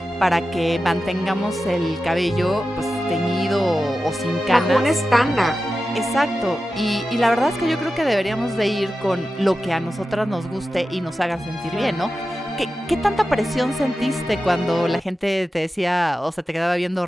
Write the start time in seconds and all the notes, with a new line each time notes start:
Already playing: F1 F2 C4 G#4 F5
0.71 A#4 D#5
1.24 C#5
2.27 G#1 G#2 C4 G#4 C5
2.81 F5
3.78 C4 G#4 C5 D#5
5.24 A#1 A#2 C#4 F4 A#4 G5
5.74 F5
6.72 B1 B2 G#3 F4 G#4 E5
7.22 D5
8.24 C2 C3 G3 G4 E5
9.79 A#3
10.31 C4
10.83 E4
11.36 D2 D3 A#3 F4 G#5
11.88 G5
12.88 D#2 D#3 D#4 G4 F5
13.37 D#5
14.32 C2 C3 G#4 F#5
14.81 F5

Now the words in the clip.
para que mantengamos el cabello pues teñido o, sin canas. Bajo un estándar. Exacto, y, y, la verdad es que yo creo que deberíamos de ir con lo que a nosotras nos guste y nos haga sentir bien, ¿no? ¿Qué, ¿Qué, tanta presión sentiste cuando la gente te decía, o sea, te quedaba viendo